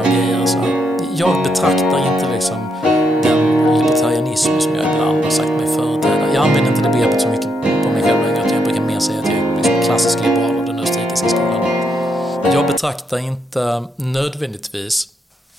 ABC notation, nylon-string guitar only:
X:1
M:4/4
L:1/16
Q:1/4=75
K:Bbm
V:1 name="Nylon-string guitar"
[B,,G,B,DG]3 [B,DG]3 [G,B,DG]2 [G,B,DG]2 [G,B,DG]4 [E,B,EG]2 | [B,,E,B,EG]3 [B,EG]3 [E,B,EG]2 [E,B,EG]2 [E,B,EG]4 [E,A,CF]2 | [B,,E,A,CF]3 [A,CF]3 [E,A,CF]2 [E,A,CF]2 [E,A,CF]4 [E,A,CF]2 | [B,,F,B,DF]3 [B,DF]3 [F,B,F]2 [F,B,F]2 [F,B,F]4 [G,B,DG]2 |]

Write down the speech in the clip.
av grejer. Så jag betraktar inte liksom den libertarianism som jag ibland har sagt mig företräda. Jag använder inte det begreppet så mycket på mig själv längre, utan jag brukar mer säga att jag är liksom klassisk liberal av den österrikiska skolan. Jag betraktar inte nödvändigtvis